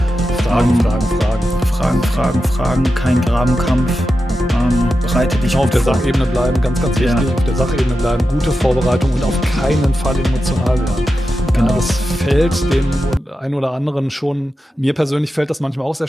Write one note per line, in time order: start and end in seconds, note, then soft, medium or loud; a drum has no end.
0.00 9.83 F3 medium
0.00 13.17 F4 medium
0.00 13.17 C5 medium
0.00 13.17 C6 medium
0.08 cross-stick medium
0.08 closed hi-hat medium
0.18 0.24 F1 medium
0.18 0.26 F3 medium
0.18 open hi-hat loud
0.29 0.35 F1 medium
0.29 0.37 F4 medium
0.29 cross-stick soft
0.29 closed hi-hat medium
0.39 0.44 G#3 loud
0.39 kick loud
0.39 clap loud
0.39 closed hi-hat medium
0.49 0.52 G#3 medium
0.49 closed hi-hat medium
0.60 0.65 F1 loud
0.60 0.65 F3 loud
0.60 cross-stick medium
0.60 open hi-hat loud
0.70 0.76 F2 medium
0.70 0.75 F3 medium
0.70 closed hi-hat medium
0.80 1.02 C4 medium
0.80 kick loud
0.80 cross-stick soft
0.80 closed hi-hat medium
0.90 closed hi-hat medium
1.01 1.06 F1 loud
1.01 1.06 F#3 medium
1.01 open hi-hat loud
1.11 1.17 F1 medium
1.11 1.19 F4 medium
1.11 cross-stick medium
1.11 closed hi-hat medium
1.21 kick loud
1.21 clap loud
1.21 closed hi-hat medium
1.31 cross-stick soft
1.31 closed hi-hat medium
1.42 1.48 D#1 medium
1.42 open hi-hat loud
1.52 1.58 D#1 medium
1.52 closed hi-hat medium
1.62 kick loud
1.62 cross-stick medium
1.62 closed hi-hat medium
1.73 closed hi-hat medium
1.83 1.89 F1 loud
1.83 1.91 F3 medium
1.83 cross-stick soft
1.83 open hi-hat loud
1.93 1.99 F1 medium
1.93 2.01 F4 medium
1.93 closed hi-hat medium
2.03 2.09 G#3 loud
2.03 kick loud
2.03 clap loud
2.03 closed hi-hat medium
2.14 2.17 G#3 medium
2.14 cross-stick medium
2.14 closed hi-hat medium
2.24 2.30 F1 loud
2.24 2.29 F3 loud
2.24 open hi-hat loud
2.34 2.40 F2 medium
2.34 2.39 F3 medium
2.34 cross-stick soft
2.34 closed hi-hat medium
2.44 2.50 C4 medium
2.44 kick loud
2.44 closed hi-hat medium
2.55 closed hi-hat medium
2.65 2.71 F1 medium
2.65 2.73 F3 medium
2.65 cross-stick medium
2.65 open hi-hat loud
2.75 2.81 F1 medium
2.75 2.78 C4 medium
2.75 closed hi-hat medium
2.86 kick loud
2.86 cross-stick soft
2.86 clap loud
2.86 closed hi-hat medium
2.96 closed hi-hat medium
3.06 3.12 F2 loud
3.06 open hi-hat loud
3.16 3.22 F2 medium
3.16 3.24 F3 loud
3.16 cross-stick medium
3.16 closed hi-hat medium
3.27 kick loud
3.27 cross-stick soft
3.27 closed hi-hat medium
3.37 closed hi-hat medium
3.47 3.53 F1 loud
3.47 3.55 F3 medium
3.47 open hi-hat loud
3.57 3.63 F1 medium
3.57 3.65 F4 medium
3.57 cross-stick medium
3.57 closed hi-hat medium
3.68 3.73 G#3 loud
3.68 kick loud
3.68 clap loud
3.68 closed hi-hat medium
3.78 3.81 G#3 medium
3.78 cross-stick soft
3.78 closed hi-hat medium
3.88 3.94 F1 loud
3.88 3.94 F3 loud
3.88 open hi-hat loud
3.99 4.04 F2 medium
3.99 4.04 F3 medium
3.99 closed hi-hat medium
4.09 4.31 C4 medium
4.09 kick loud
4.09 cross-stick medium
4.09 closed hi-hat medium
4.19 closed hi-hat medium
4.29 4.35 F1 medium
4.29 4.35 F#3 medium
4.29 cross-stick soft
4.29 open hi-hat loud
4.40 4.46 F1 medium
4.40 4.48 F4 medium
4.40 closed hi-hat medium
4.50 kick loud
4.50 clap loud
4.50 closed hi-hat medium
4.60 cross-stick medium
4.60 closed hi-hat medium
4.70 4.76 D#1 loud
4.70 open hi-hat loud
4.81 4.87 D#1 medium
4.81 cross-stick soft
4.81 closed hi-hat medium
4.91 kick loud
4.91 closed hi-hat medium
5.01 closed hi-hat medium
5.12 5.17 F1 medium
5.12 5.19 F3 medium
5.12 cross-stick medium
5.12 open hi-hat loud
5.22 5.28 F1 medium
5.22 5.30 F4 medium
5.22 closed hi-hat medium
5.32 5.37 G#3 loud
5.32 kick loud
5.32 cross-stick soft
5.32 clap loud
5.32 closed hi-hat medium
5.42 5.46 G#3 medium
5.42 closed hi-hat medium
5.53 5.59 F1 loud
5.53 5.58 F3 loud
5.53 open hi-hat loud
5.63 5.69 F2 medium
5.63 5.68 F3 medium
5.63 cross-stick medium
5.63 closed hi-hat medium
5.73 5.95 C4 medium
5.73 kick loud
5.73 closed hi-hat medium
5.83 cross-stick soft
5.83 closed hi-hat medium
5.94 6.00 F2 medium
5.94 5.99 F#3 medium
5.94 open hi-hat loud
6.04 6.10 G#1 medium
6.04 6.12 F4 medium
6.04 closed hi-hat medium
6.14 kick loud
6.14 cross-stick medium
6.14 clap loud
6.14 closed hi-hat medium
6.25 closed hi-hat medium
6.35 6.41 F1 loud
6.35 cross-stick soft
6.35 open hi-hat loud
6.45 6.51 F1 medium
6.45 closed hi-hat medium
6.55 kick loud
6.55 closed hi-hat medium
6.66 cross-stick medium
6.66 closed hi-hat medium
6.76 6.82 F1 loud
6.76 6.84 F3 medium
6.76 open hi-hat loud
6.86 6.92 F1 medium
6.86 6.94 F4 medium
6.86 cross-stick soft
6.86 closed hi-hat medium
6.97 7.02 G#3 loud
6.97 kick loud
6.97 clap loud
6.97 closed hi-hat medium
7.07 7.10 G#3 medium
7.07 closed hi-hat medium
7.17 7.23 F1 medium
7.17 7.22 F3 loud
7.17 cross-stick medium
7.17 open hi-hat medium
7.27 7.33 F2 medium
7.27 7.33 F3 medium
7.27 closed hi-hat medium
7.38 7.60 C4 medium
7.38 kick loud
7.38 cross-stick soft
7.38 closed hi-hat medium
7.48 closed hi-hat medium
7.58 7.64 F1 medium
7.58 7.63 F#3 medium
7.58 open hi-hat loud
7.68 7.74 F1 medium
7.68 7.76 F4 medium
7.68 cross-stick medium
7.68 closed hi-hat medium
7.79 kick loud
7.79 clap loud
7.79 closed hi-hat medium
7.89 cross-stick soft
7.89 closed hi-hat medium
7.99 8.05 D#1 medium
7.99 open hi-hat loud
8.10 8.15 D#1 medium
8.10 closed hi-hat medium
8.20 kick loud
8.20 cross-stick medium
8.20 closed hi-hat medium
8.30 closed hi-hat medium
8.40 8.46 F1 loud
8.40 8.48 F3 medium
8.40 cross-stick soft
8.40 open hi-hat loud
8.51 8.57 F1 medium
8.51 8.59 F4 medium
8.51 closed hi-hat medium
8.61 8.66 G#3 loud
8.61 kick loud
8.61 clap loud
8.61 closed hi-hat medium
8.71 8.74 G#3 medium
8.71 cross-stick medium
8.71 closed hi-hat medium
8.81 8.87 F1 loud
8.81 8.87 F3 loud
8.81 open hi-hat loud
8.92 8.98 F2 medium
8.92 8.97 F3 medium
8.92 cross-stick soft
8.92 closed hi-hat medium
9.02 9.07 C4 medium
9.02 kick loud
9.02 snare medium
9.02 closed hi-hat medium
9.02 swell medium
9.12 snare medium
9.12 closed hi-hat medium
9.23 9.28 D#1 medium
9.23 9.30 G#3 medium
9.23 open hi-hat loud
9.29 9.39 F1 medium
9.29 9.41 F3 medium
9.29 snare medium
9.29 closed hi-hat medium
9.43 kick loud
9.43 snare medium
9.43 clap loud
9.43 closed hi-hat medium
9.53 9.59 D#3 loud
9.53 snare loud
9.53 closed hi-hat medium
9.64 9.69 F1 loud
9.64 open hi-hat loud
9.70 9.80 F2 medium
9.70 snare loud
9.70 open hi-hat medium
9.84 13.17 F3 medium
9.84 kick loud
9.84 cross-stick soft
9.84 closed hi-hat medium
9.94 closed hi-hat medium
10.05 10.11 F1 loud
10.05 10.13 F3 medium
10.05 open hi-hat loud
10.05 ride medium
10.15 10.21 F1 medium
10.15 10.23 F4 medium
10.15 cross-stick medium
10.15 closed hi-hat medium
10.25 10.28 F#3 loud
10.25 kick loud
10.25 clap loud
10.25 closed hi-hat medium
10.36 10.39 G#3 medium
10.36 cross-stick soft
10.36 closed hi-hat medium
10.46 10.52 F1 loud
10.46 10.51 F3 loud
10.46 open hi-hat loud
10.46 ride medium
10.56 10.62 F2 medium
10.56 10.61 F3 medium
10.56 closed hi-hat medium
10.66 10.88 C4 medium
10.66 kick loud
10.66 cross-stick medium
10.66 closed hi-hat medium
10.77 closed hi-hat medium
10.87 10.93 F1 loud
10.87 10.92 F#3 medium
10.87 cross-stick soft
10.87 open hi-hat loud
10.87 ride medium
10.97 11.03 F1 medium
10.97 11.05 F4 medium
10.97 closed hi-hat medium
11.07 kick loud
11.07 clap loud
11.07 closed hi-hat medium
11.18 cross-stick medium
11.18 closed hi-hat medium
11.28 11.34 D#1 loud
11.28 open hi-hat loud
11.28 ride medium
11.38 11.44 D#1 medium
11.38 cross-stick soft
11.38 closed hi-hat medium
11.49 kick loud
11.49 closed hi-hat medium
11.59 closed hi-hat medium
11.69 11.75 F1 loud
11.69 11.77 F3 medium
11.69 cross-stick medium
11.69 open hi-hat loud
11.69 ride medium
11.79 11.85 F1 medium
11.79 11.87 F4 medium
11.79 closed hi-hat medium
11.90 11.93 F#3 loud
11.90 kick loud
11.90 cross-stick soft
11.90 clap loud
11.90 closed hi-hat medium
12.00 12.03 G#3 medium
12.00 closed hi-hat medium
12.10 12.16 F1 loud
12.10 12.15 F3 loud
12.10 open hi-hat loud
12.10 ride medium
12.20 12.26 F2 medium
12.20 12.26 F3 medium
12.20 cross-stick medium
12.20 closed hi-hat medium
12.31 12.53 C4 medium
12.31 kick loud
12.31 closed hi-hat medium
12.41 cross-stick soft
12.41 closed hi-hat medium
12.51 12.57 F2 loud
12.51 12.57 F#3 medium
12.51 open hi-hat loud
12.51 ride medium
12.62 12.67 G#1 medium
12.62 12.69 F4 medium
12.62 closed hi-hat medium
12.72 kick loud
12.72 cross-stick medium
12.72 clap loud
12.72 closed hi-hat medium
12.82 closed hi-hat medium
12.92 12.98 F1 loud
12.92 cross-stick soft
12.92 open hi-hat loud
12.92 ride medium
13.03 13.09 F1 medium
13.03 closed hi-hat medium
13.13 kick loud
13.13 closed hi-hat medium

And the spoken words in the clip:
Fragen, um, ähm, Fragen, Fragen. Fragen, Fragen, Fragen. Kein Grabenkampf. Ähm, bereite dich genau, auf der vor. Sachebene bleiben, ganz, ganz wichtig. Ja. Auf der Sachebene bleiben, gute Vorbereitung und auf keinen Fall emotional werden. Genau. Ja, das fällt dem einen oder anderen schon, mir persönlich fällt das manchmal auch sehr